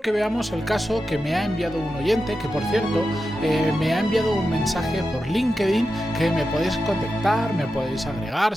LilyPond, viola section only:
\new Staff \with { instrumentName = "Viola section" } { \time 3/4 \key a \major \tempo 4 = 134 << { e'2. | dis'4 cis'8 b8 dis'4 | e'2 e'4 | d'4 e'4 e'8 r8 |
e'2.~ | e'2. | } \\ { cis'2 cis'4 | b8 a8 cis'4 b4 | b4 cis'8 d'8 cis'4 | b4 a4 b8 r8 |
cis'2.~ | cis'2. | } >> }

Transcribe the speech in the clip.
que veamos el caso que me ha enviado un oyente, que por cierto eh, me ha enviado un mensaje por LinkedIn que me podéis contactar, me podéis agregar